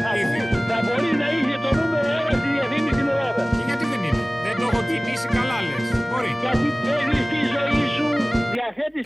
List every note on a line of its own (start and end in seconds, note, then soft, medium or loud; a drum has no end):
0.00 8.55 A#2 medium
0.00 8.55 A#3 medium
0.00 0.35 G#5 loud
0.23 snare medium
0.35 0.40 A#5 loud
0.35 snare medium
0.40 0.54 G5 loud
0.52 0.95 F5 loud
0.52 concert bass drum medium
0.52 snare medium
0.67 snare medium
0.82 snare medium
0.95 1.13 D5 medium
0.95 0.99 G5 medium
0.95 snare medium
1.12 1.44 C5 loud
1.12 snare loud
1.27 snare soft
1.42 1.74 D5 loud
1.42 snare medium
1.57 snare soft
1.72 2.19 A#4 medium
1.72 concert bass drum medium
1.72 snare medium
2.03 snare medium
2.19 2.29 D5 medium
2.29 2.33 G5 loud
2.29 concert bass drum medium
2.29 snare medium
2.33 2.63 F5 loud
2.63 2.89 D5 medium
2.63 snare soft
2.77 snare medium
2.89 2.94 F5 medium
2.89 concert bass drum medium
2.89 snare medium
2.94 3.84 A#4 medium
3.23 snare soft
3.37 snare medium
3.52 concert bass drum medium
3.52 snare loud
3.67 snare medium
3.82 4.12 D5 medium
3.82 snare medium
4.12 4.54 D#5 loud
4.12 concert bass drum medium
4.12 snare medium
4.43 snare soft
4.54 4.69 D5 loud
4.54 4.57 F5 loud
4.58 snare medium
4.69 5.17 C5 medium
4.69 4.72 F5 medium
4.69 concert bass drum medium
4.69 snare medium
5.03 snare medium
5.17 5.29 A#4 medium
5.29 5.74 C5 loud
5.29 5.32 D5 loud
5.33 concert bass drum medium
5.33 snare loud
5.63 snare soft
5.74 5.92 C5 medium
5.74 5.78 D5 medium
5.74 snare medium
5.92 6.18 A#4 medium
5.92 concert bass drum medium
5.92 snare medium
6.09 snare soft
6.18 6.49 D5 medium
6.18 6.22 F5 medium
6.38 snare soft
6.49 6.93 D#5 loud
6.49 6.52 F5 loud
6.53 concert bass drum medium
6.53 snare loud
6.69 snare soft
6.84 snare medium
6.93 6.97 F5 medium
6.97 7.08 D5 medium
6.97 snare soft
7.08 7.51 C5 loud
7.08 7.12 F5 loud
7.13 concert bass drum medium
7.13 snare loud
7.43 snare medium
7.51 7.56 D5 medium
7.56 7.67 A#4 medium
7.67 8.13 D5 loud
7.67 7.71 F5 loud
7.73 concert bass drum medium
7.73 snare loud
7.89 snare soft
8.04 snare soft
8.13 8.31 D#5 loud
8.13 8.16 F5 loud
8.19 snare medium
8.31 8.55 F5 loud
8.31 concert bass drum medium
8.31 snare loud